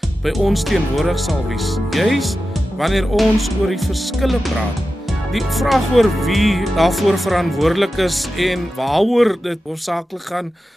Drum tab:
HH |x-x-x-x-x-x-x-x-|x-x-x-x-x-x-x-x-|x-x-x-x-x-x-x-x-|x-x-x-x-x-x-x-x-|
SD |----o-------o---|----o------oo---|----o-------o---|----o------oo---|
BD |o-------o-----o-|o-------o-----o-|o-------o-----o-|o-------o-----o-|